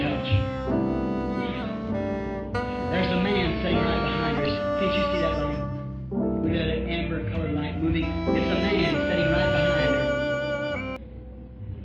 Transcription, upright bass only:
X:1
M:4/4
L:1/8
Q:"Swing" 1/4=66
K:C
V:1 name="Upright bass" clef=bass
C,,4 G,,,2 F,,,2 | G,,,4 C,,2 E,,2 | F,,3 E,, C,,3 G,, |]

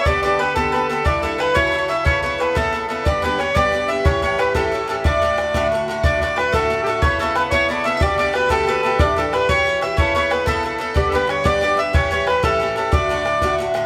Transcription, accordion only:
X:1
M:6/8
L:1/16
Q:3/8=122
K:D
V:1 name="Accordion"
d2 d2 B2 A4 A2 | d2 A2 B2 c4 e2 | c2 c2 B2 A4 A2 | d2 B2 c2 d4 e2 |
c2 c2 B2 A4 A2 | d8 z4 | d2 d2 B2 A3- A/2 G/2 A2 | c2 A2 B2 c2 d2 e2 |
d2 d2 B2 A4 A2 | d2 A2 B2 c4 e2 | c2 c2 B2 A2 A2 A2 | d3/2 A/2 B2 c2 d4 e2 |
c2 c2 B2 A4 A2 | d8 z4 |]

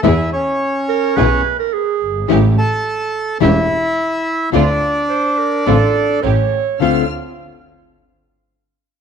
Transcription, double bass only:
X:1
M:4/4
L:1/8
Q:1/4=107
K:Dm
V:1 name="Double bass" clef=bass
E,, z3 =B,,, z2 G,,, | A,,, z3 E,,, z3 | D,, z3 A,,, z A,,, z | D,, z6 z |]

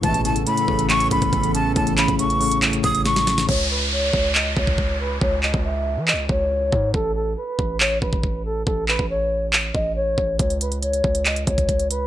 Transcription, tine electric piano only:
X:1
M:4/4
L:1/8
Q:1/4=139
K:Alyd
V:1 name="Tine electric piano" clef=bass
A,, C, A,, C, A,,3 C, | A,, C, A,, C, A,,3 C, | z8 | z8 |
z8 | z8 | z8 |]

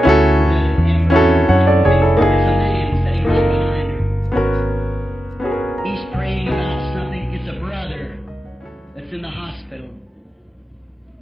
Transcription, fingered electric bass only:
X:1
M:6/8
L:1/8
Q:3/8=56
K:F#
V:1 name="Fingered electric bass" clef=bass
=D,,2 =E,,2 F,, ^E,,, | F,,,2 E,,, F,,,2 =G,,, | G,,,2 F,,,3 ^B,,, | C,,2 B,,, C,,2 C,, |
=D,,2 C,,3 C,, |]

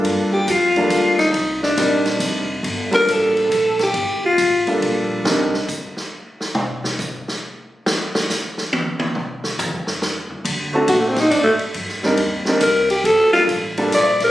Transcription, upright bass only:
X:1
M:3/4
L:1/8
Q:"Swing" 1/4=138
K:Gm
V:1 name="Upright bass" clef=bass
G,,2 F,,2 D,,2 | C,,2 B,,,2 F,,,2 | G,,,2 A,,,2 B,,,2 | G,,,2 A,,, z B,,,2 |
C,, z4 z | z6 | z6 | z6 |
D,2 B,,2 A,, z | G,,2 E,,2 C,,2 | G,,,2 A,,,2 B,,,2 |]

